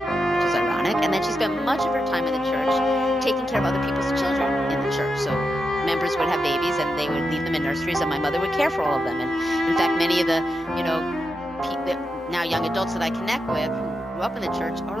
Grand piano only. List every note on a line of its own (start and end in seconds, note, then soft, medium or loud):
0.00 0.10 G4 medium
0.00 0.10 E5 medium
0.00 0.10 C6 medium
0.08 0.91 G#1 medium
0.94 1.76 G#4 soft
0.94 1.76 F5 soft
0.94 1.76 C6 medium
1.79 2.63 G#4 medium
1.79 2.63 F5 medium
1.79 2.64 C6 medium
2.67 3.51 G#4 medium
2.67 3.51 F5 medium
2.67 3.51 C6 medium
3.55 4.39 C#2 medium
4.40 5.25 G#4 medium
4.40 5.26 F5 soft
4.40 5.26 G#5 medium
5.30 6.17 D2 medium
6.19 7.04 G4 soft
6.19 7.04 F5 soft
6.19 7.04 B5 medium
7.08 7.93 E2 medium
7.94 8.81 G4 soft
7.94 8.81 G5 soft
7.94 8.82 C6 soft
8.85 9.72 G4 soft
8.85 9.72 G5 soft
8.85 9.72 C6 soft
9.76 10.64 G4 soft
9.76 10.64 G5 soft
9.76 10.64 C6 soft
10.68 11.57 F2 medium
11.59 12.48 G#4 soft
11.59 12.48 F5 soft
11.59 12.49 C6 soft
12.52 13.45 A#1 soft
12.52 13.44 G#4 soft
12.52 13.45 F5 soft
12.52 13.45 C#6 soft
13.48 14.45 C2 soft
13.48 14.44 A#4 soft
13.48 14.45 E5 soft
13.48 14.45 C6 soft
14.44 15.00 F2 soft
14.44 15.00 G#4 soft
14.44 15.00 F5 soft
14.44 15.00 C6 soft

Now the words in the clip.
which is ironic. And then she spent much of her time in the church taking care of other people's children in the church. So members would have babies and they would leave them in nurseries and my mother would care for all of them. And in fact many of the you know pe- now young adults that I connect with who grew up in the church are